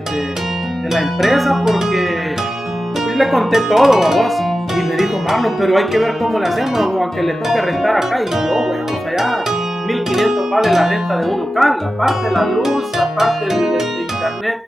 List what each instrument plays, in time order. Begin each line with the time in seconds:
0.06 nylon-string guitar F2, bouzouki G#4
0.35 nylon-string guitar F3, bouzouki A#4
0.63 nylon-string guitar B3
0.90 nylon-string guitar F3, bouzouki B4
1.20 nylon-string guitar B3, bouzouki G#4
1.48 nylon-string guitar F3
1.67 bouzouki A#4
1.79 nylon-string guitar G#3, bouzouki G#4
2.06 nylon-string guitar F3
2.36 nylon-string guitar A#2, bouzouki G#4
2.66 nylon-string guitar F3
2.94 nylon-string guitar D4, bouzouki A#4
3.24 nylon-string guitar F3
3.51 nylon-string guitar D4, bouzouki G#4
3.77 bouzouki A#4
3.81 nylon-string guitar F3, bouzouki G#4
3.92 bouzouki F#4
4.02 bouzouki F#4 G#4
4.09 nylon-string guitar D4, bouzouki F4
4.38 nylon-string guitar F3
4.68 nylon-string guitar D#3, bouzouki F#4
4.98 nylon-string guitar A#3, bouzouki G#4
5.27 nylon-string guitar D#3, bouzouki F#4
5.58 nylon-string guitar A#3
5.88 nylon-string guitar D#3, bouzouki D#4
6.20 nylon-string guitar A#3
6.45 bouzouki F4
6.50 nylon-string guitar D#3
6.56 bouzouki D#4
6.66 bouzouki C#4
6.75 bouzouki D#4
6.80 nylon-string guitar A#3
7.12 nylon-string guitar D#3
7.45 bouzouki F4
7.72 nylon-string guitar C#4 D#4 F#4
8.02 bouzouki F#4
8.27 bouzouki F4
8.32 nylon-string guitar A#2, bouzouki D#4
8.88 bouzouki C#4
8.93 nylon-string guitar C#4 D#4 F#4
9.18 bouzouki A#4
9.46 nylon-string guitar F3, bouzouki G#4
10.06 nylon-string guitar B3 F4 G#4, bouzouki G#4
10.14 bouzouki F#4
10.18 bouzouki G#4
10.64 nylon-string guitar F3, bouzouki F4
10.73 bouzouki D#4 F4
11.22 nylon-string guitar B3 F4 G#4
11.80 nylon-string guitar G#2
12.08 bouzouki F#4
12.36 nylon-string guitar G#3 B3 D#4
12.65 bouzouki G#4
12.93 nylon-string guitar D#3, bouzouki F4
13.20 bouzouki F4
13.50 nylon-string guitar G#3 B3 D#4, bouzouki D#4
13.80 bouzouki A#4
14.09 nylon-string guitar A#2, bouzouki G#4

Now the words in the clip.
de, de, la empresa porque le conté todo, a vos. Y me dijo, Marlon, pero hay que ver cómo le hacemos, aunque le toque rentar acá. Y yo, güey, o sea, ya 1500 vale la renta de un local, aparte la luz, aparte el, de internet,